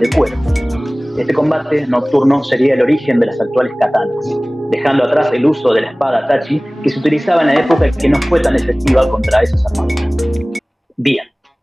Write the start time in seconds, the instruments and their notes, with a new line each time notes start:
Already playing: ambient pad D#3 A#3 C4 G4, tine electric piano D#4 G4
0.04 claves, shaker
0.12 finger snap, kick, open hi-hat
0.26 claves, shaker
0.34 sub bass C2
0.45 tine electric piano A#3 D4 D#4, kick, shaker
0.49 tine electric piano A#4
0.56 open hi-hat, claves
0.70 tine electric piano A#2, shaker
0.75 ambient pad D3, tine electric piano C4 D4, synth texture G#4
0.79 tine electric piano F4 G#4
1.64 ambient pad G#4
2.01 marimba C5
3.18 marimba A#4
3.99 marimba A#4
4.23 tine electric piano A#2 C4
4.27 tine electric piano D4 F4, riser
4.31 tine electric piano G#4
7.56 snare
7.71 snare
7.78 sub bass A#1, kick
7.93 tine electric piano G#3, shaker
7.99 tine electric piano C4 D4, open hi-hat
8.04 tine electric piano F4
8.14 ambient pad A#3, claves, shaker
8.22 finger snap
8.36 shaker
8.44 open hi-hat
8.58 open hi-hat, shaker
8.80 shaker
8.86 tine electric piano G#3 C4 D4, finger snap, kick, open hi-hat, claves
8.90 tine electric piano F4
9.01 sub bass A#1, marimba C5, shaker
9.24 kick, claves, shaker
9.31 sub bass D2, open hi-hat
9.46 shaker
9.53 kick
9.68 tine electric piano G#3, shaker
9.74 tine electric piano C4 D4, open hi-hat
9.79 tine electric piano F4
9.90 claves, shaker
9.97 finger snap
10.12 shaker
10.18 marimba A#4, open hi-hat
10.33 shaker
10.55 open hi-hat, claves, shaker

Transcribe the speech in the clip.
de cuero. Este combate nocturno sería el origen de las actuales katanas, dejando atrás el uso de la espada tachi que se utilizaba en la época y que no fue tan efectiva contra esas armaduras. Bien,